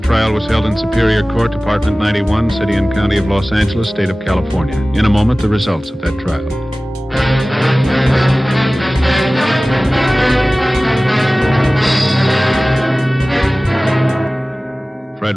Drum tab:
HH |xxxxxxxx|xxxxxxxx|xxxxxxxx|xxxxxxxx|
SD |r---r---|r--r--r-|r---r---|r--r--r-|
BD |o---o---|o--oo---|o--oo---|o--oo---|

HH |xxxxxxxx|xxxxxxxx|xxxxxxxx|xxxxxxxx|
SD |r---r---|r--r--r-|r---r---|r--r--r-|
BD |o--oo---|o---o--o|o--oo---|o--oo---|